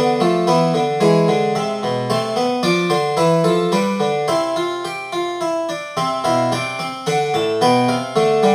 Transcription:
Already playing: D3 B3 D5
0.20 F3 A3
0.47 E3 B3 E5
0.74 D3
1.00 E3 G#3 G#5
1.28 D3
1.55 C3 E5
1.83 B2
2.10 C3 A3 C5
2.36 B3
2.63 F3 D4 D5
2.90 D3 C5
3.17 E3 E4 B4
3.44 F3 A4
3.72 G3 D4 B4
4.00 D3
4.28 C3 E4 C5
4.56 F4
4.85 G4
5.12 F4
5.41 E4
5.69 D4
5.97 C3 C4 E5
6.24 B2 E4 F5
6.52 C3 D4 G5
6.79 C4
7.06 D3 D4 F#5
7.34 A2 A5
7.61 B2 B3 G5
7.88 C3 F5
8.16 D3 A3
8.43 D3 G3

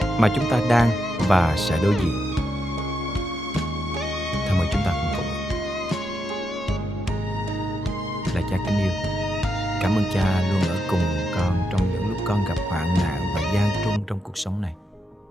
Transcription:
Already playing: C3 G#3 D#4 G#4 C6
0.01 G#1 D#3 C4 F5, kick, ride
0.40 D#4 D#5, ride
0.79 G#3, kick, ride
1.19 A#1 D#4 C5, snare, ride
1.58 G#3, ride
1.97 C2 D#4 D#6, ride
2.36 C#2 G#3 C#4 F4 C#6, kick, ride
2.77 G#3, ride
3.15 F4, kick, ride
3.54 D#2 G#3, snare, ride
3.94 G#4 D#5, ride
4.33 C2 G#3, ride
4.71 C#2 A#3 F5, kick, ride
5.11 G#3 D#5, snare, ride
5.50 F4 C6, kick, ride
5.89 F2 G#3 C#5, snare, ride
6.29 G#4, ride
6.68 G1 G#3, kick, ride
7.07 G#1 C3 G#3 A#3 G#4 A#5, kick, ride
7.47 D#4, ride
7.86 G#3 C6, kick, ride
8.25 A#1 D#4 A#5, snare, ride
8.64 G#3 D#5, ride
9.03 G1 D#4, ride
9.43 G#1 D#3 F5, kick, ride
9.82 D#4 D#5, ride
10.21 G#3 C#5, kick, ride
10.60 A#1 D#4 C5, snare, ride
11.00 G#3, ride
11.39 G#1 D#4 G#5, ride
11.78 A#1 A#3 C#4 A#5, kick, ride
12.18 F4, ride
12.56 C#5, kick, ride
12.95 C2 F4, snare, ride
13.35 C#5 D#5, ride
13.74 G#1 F4, ride

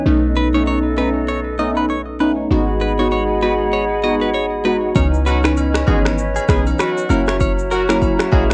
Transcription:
Already playing: B4
0.06 B1 A3 B3 C#4 D#4 A4 D#5
0.37 B4
0.54 A3 B3 C#4 D#4 C#5
0.67 C#5
0.97 A3 B3 C#4 D#4 B4
1.28 C#5
1.59 A3 B3 C#4 D#4 D#5
1.77 B4
1.90 C#5
2.20 A3 B3 C#4 D#4 B4
2.51 G#1 G#3 B3 D#4 F#4 G#4 D#5 F#5 B5
2.81 B4
2.99 G#3 B3 D#4 F#4 C#5
3.12 C#5
3.42 G#3 B3 D#4 F#4 B4
3.73 C#5
4.04 G#3 B3 D#4 F#4 D#5
4.22 B4
4.34 C#5
4.65 G#3 B3 D#4 F#4 B4
4.95 C#2 E3 B3 C#4 D#4 B4 C#5 D#5, kick, high agogo, shaker
5.14 shaker
5.26 F#3 F#4 B4, high agogo, shaker
5.44 E3 B3 C#4 D#4 B4, finger snap, cross-stick, shaker
5.57 high agogo, shaker
5.74 finger snap, cross-stick, shaker
5.87 G#1 E3 G#3 B3 C#4 D#4 F#4 G#4, kick, high agogo
6.05 finger snap, cross-stick, shaker
6.18 shaker
6.36 G#4, high agogo, shaker
6.48 B1 E3 G#3 B3 C#4 D#4 G#4 B4, finger snap, kick, cross-stick, shaker
6.66 high agogo, shaker
6.79 F#3 F#4 B4, finger snap, cross-stick, shaker
6.98 shaker
7.09 F#1 F#3 A#3 C#4 E4 F#4 A#4 C#5 E5 A#5, high agogo, shaker
7.28 C#5, finger snap, cross-stick, shaker
7.40 C#5, kick, high agogo, shaker
7.59 shaker
7.71 F#3 F#4 A#4, high agogo, shaker
7.89 F#3 A#3 C#4 E4 A#4, finger snap, cross-stick, shaker
8.02 kick, high agogo, shaker
8.19 finger snap, cross-stick, shaker
8.32 A#1 F#3 G#3 A#3 C#4 E4 F#4 G#4, kick, high agogo
8.50 cross-stick, shaker

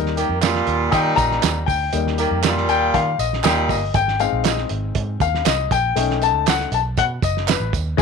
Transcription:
Already playing: D#2 G3 A#3 D#4 A#4
0.06 snare
0.17 D#3 A#3 G4, closed hi-hat, tambourine
0.29 F2
0.41 A#2 G3 F4, snare, clap, closed hi-hat, tambourine
0.55 snare
0.67 D#2, closed hi-hat
0.92 A#2 D#3 G3 D#4 G5, kick, closed hi-hat, tambourine
1.16 A#1 A#5, kick, closed hi-hat, tambourine
1.31 snare
1.42 D#2, snare, clap, closed hi-hat, tambourine
1.66 D2 G5, kick, open hi-hat, tambourine
1.93 D#2 G3 A#3 D#4, closed hi-hat, tambourine
2.07 snare
2.18 D#3 A#3 G4, closed hi-hat, tambourine
2.31 F2
2.43 A#2 G3 F4, snare, clap, closed hi-hat, tambourine
2.57 snare
2.68 D#2 G5, closed hi-hat, tambourine
2.94 D#3 F5, kick, closed hi-hat
3.19 A#1 D#5, closed hi-hat, tambourine
3.33 snare
3.44 D#2 A#2 G3 D#4 G5, snare, clap, closed hi-hat, tambourine
3.69 G1 D#5, kick, open hi-hat, tambourine
3.94 G#1 G5, kick, closed hi-hat, tambourine
4.08 snare
4.19 G#3 C4 D#4 F5, closed hi-hat, tambourine
4.33 A#1
4.44 D#5, snare, clap, closed hi-hat, tambourine
4.58 snare
4.69 G#1, closed hi-hat
4.95 G#2, kick, closed hi-hat
5.20 D#2 F5, kick, closed hi-hat, tambourine
5.34 snare
5.45 C2 D#5, snare, clap, closed hi-hat, tambourine
5.71 A#1 G5, kick, closed hi-hat, tambourine
5.96 B1 A3 C#4 D#4, closed hi-hat, tambourine
6.10 snare
6.22 A5, closed hi-hat, tambourine
6.34 C#2
6.46 F#5, snare, clap, closed hi-hat, tambourine
6.60 snare
6.72 B1 A5, closed hi-hat, tambourine
6.97 B2 F#5, kick, closed hi-hat, tambourine
7.22 F#1 D#5, kick, closed hi-hat, tambourine
7.37 snare
7.48 B4, snare, clap, closed hi-hat, tambourine
7.60 A1
7.73 D#2, kick, closed hi-hat, tambourine
7.97 G#3 B3 E4 G#4

